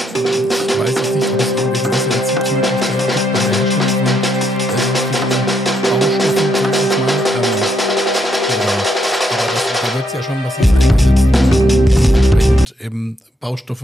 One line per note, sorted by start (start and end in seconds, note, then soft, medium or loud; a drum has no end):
0.00 10.59 C3 medium
0.00 10.59 G3 medium
0.00 10.59 G4 medium
0.00 4.93 C5 medium
0.08 shaker medium
0.15 0.21 G4 medium
0.15 closed hi-hat medium
0.15 mid tom soft
0.24 0.30 G4 medium
0.24 snare soft
0.33 closed hi-hat medium
0.50 snare medium
0.50 closed hi-hat medium
0.55 closed hi-hat medium
0.60 mid tom medium
0.68 snare medium
0.68 closed hi-hat medium
0.86 closed hi-hat medium
0.96 snare soft
0.96 mid tom medium
1.04 closed hi-hat medium
1.04 shaker medium
1.21 snare soft
1.21 closed hi-hat medium
1.21 mid tom soft
1.39 snare soft
1.39 closed hi-hat medium
1.49 shaker soft
1.57 closed hi-hat medium
1.57 mid tom soft
1.75 closed hi-hat medium
1.84 mid tom medium
1.84 shaker medium
1.92 snare medium
1.92 closed hi-hat medium
1.97 closed hi-hat medium
2.10 snare medium
2.10 closed hi-hat medium
2.29 closed hi-hat medium
2.37 mid tom medium
2.45 closed hi-hat medium
2.45 shaker medium
2.63 snare medium
2.63 closed hi-hat medium
2.81 snare medium
2.81 closed hi-hat medium
2.91 shaker medium
2.99 closed hi-hat medium
2.99 mid tom medium
3.08 snare medium
3.10 snare soft
3.12 snare soft
3.14 snare soft
3.14 closed hi-hat medium
3.35 snare medium
3.35 closed hi-hat medium
3.40 closed hi-hat medium
3.44 mid tom soft
3.44 shaker medium
3.52 snare medium
3.52 closed hi-hat medium
3.70 closed hi-hat medium
3.80 snare medium
3.80 mid tom medium
3.88 closed hi-hat medium
3.88 shaker medium
4.06 snare medium
4.06 closed hi-hat soft
4.06 mid tom soft
4.23 snare medium
4.23 closed hi-hat medium
4.34 shaker medium
4.41 closed hi-hat medium
4.41 mid tom soft
4.59 closed hi-hat medium
4.69 mid tom medium
4.69 shaker medium
4.77 snare medium
4.77 closed hi-hat medium
4.82 closed hi-hat medium
4.95 10.61 D#5 medium
4.95 snare medium
4.95 closed hi-hat medium
5.13 snare medium
5.13 closed hi-hat medium
5.22 mid tom medium
5.30 snare medium
5.30 closed hi-hat medium
5.30 shaker medium
5.47 snare medium
5.47 closed hi-hat soft
5.50 closed hi-hat soft
5.52 closed hi-hat soft
5.55 closed hi-hat soft
5.57 closed hi-hat soft
5.60 closed hi-hat soft
5.62 closed hi-hat soft
5.64 closed hi-hat soft
5.66 snare medium
5.66 closed hi-hat medium
5.75 shaker soft
5.83 5.89 G4 medium
5.83 snare medium
5.83 closed hi-hat medium
5.83 mid tom soft
5.92 5.98 G4 medium
6.01 snare medium
6.01 closed hi-hat medium
6.20 snare medium
6.20 closed hi-hat medium
6.24 closed hi-hat medium
6.29 mid tom medium
6.29 shaker medium
6.36 snare medium
6.36 closed hi-hat medium
6.54 snare medium
6.54 closed hi-hat medium
6.65 mid tom medium
6.73 snare medium
6.73 closed hi-hat medium
6.73 shaker medium
6.76 closed hi-hat medium
6.78 closed hi-hat medium
6.81 closed hi-hat soft
6.83 closed hi-hat soft
6.85 closed hi-hat soft
6.87 closed hi-hat soft
6.89 snare medium
6.89 closed hi-hat soft
6.89 closed hi-hat medium
6.89 mid tom soft
7.08 snare medium
7.08 closed hi-hat medium
7.18 shaker medium
7.25 snare medium
7.25 closed hi-hat medium
7.25 mid tom medium
7.43 snare medium
7.43 closed hi-hat medium
7.52 mid tom medium
7.52 shaker medium
7.57 closed hi-hat medium
7.62 snare medium
7.66 closed hi-hat medium
7.79 snare medium
7.79 closed hi-hat medium
7.89 snare medium
7.97 snare medium
7.97 closed hi-hat medium
8.06 snare medium
8.06 mid tom soft
8.12 snare medium
8.12 closed hi-hat medium
8.12 mid tom soft
8.12 shaker medium
8.17 mid tom medium
8.24 snare medium
8.33 snare loud
8.33 closed hi-hat medium
8.42 snare medium
8.49 snare medium
8.49 closed hi-hat medium
8.60 snare medium
8.60 shaker medium
8.67 snare loud
8.67 closed hi-hat medium
8.67 mid tom medium
8.77 snare medium
8.84 snare loud
8.84 closed hi-hat medium
8.95 snare medium
9.03 snare loud
9.03 closed hi-hat medium
9.08 closed hi-hat medium
9.12 snare medium
9.12 mid tom medium
9.12 shaker medium
9.21 snare loud
9.21 closed hi-hat loud
9.30 snare medium
9.38 snare loud
9.38 closed hi-hat medium
9.48 snare medium
9.48 mid tom medium
9.55 snare loud
9.55 closed hi-hat medium
9.55 shaker medium
9.65 snare medium
9.74 snare loud
9.74 closed hi-hat medium
9.74 mid tom soft
9.84 snare loud
10.63 11.95 C2 loud
10.63 12.65 G3 medium
10.63 12.65 C4 medium
10.63 12.65 G4 medium
10.63 kick loud
10.63 closed hi-hat medium
10.81 closed hi-hat medium
10.90 kick loud
10.90 mid tom medium
10.98 closed hi-hat medium
10.98 shaker medium
11.16 closed hi-hat medium
11.34 snare loud
11.34 closed hi-hat medium
11.44 shaker medium
11.51 11.58 G4 medium
11.51 closed hi-hat medium
11.51 mid tom medium
11.61 11.66 G4 medium
11.69 closed hi-hat loud
11.87 kick medium
11.87 closed hi-hat soft
11.90 closed hi-hat soft
11.91 closed hi-hat medium
11.93 closed hi-hat soft
11.93 mid tom medium
11.96 12.31 C2 medium
11.96 closed hi-hat soft
11.96 shaker medium
11.99 closed hi-hat medium
12.02 closed hi-hat medium
12.04 kick loud
12.04 closed hi-hat loud
12.13 snare soft
12.22 closed hi-hat medium
12.32 12.65 C2 medium
12.32 kick loud
12.32 mid tom medium
12.40 closed hi-hat medium
12.40 shaker medium
12.58 closed hi-hat medium
12.58 mid tom soft